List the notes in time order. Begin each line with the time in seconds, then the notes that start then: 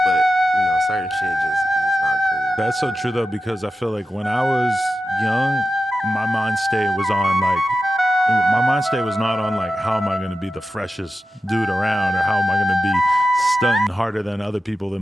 Already playing: F#5
1.11 G5
2.29 F#5
4.22 F#5
5.08 G5
5.92 B5
6.00 G5
6.98 C#6
7.05 B5
7.24 C#6
7.42 B5
7.55 C#6
7.69 B5
7.83 G5
7.98 F#5
8.86 E5
8.96 E5
9.06 E5
9.15 E5
9.23 E5
9.34 E5
9.41 E5
9.51 E5
9.60 E5
9.67 E5
9.76 E5
9.83 E5
9.90 E5
10.01 E5
10.10 E5
11.49 G5
12.94 B5
13.63 B5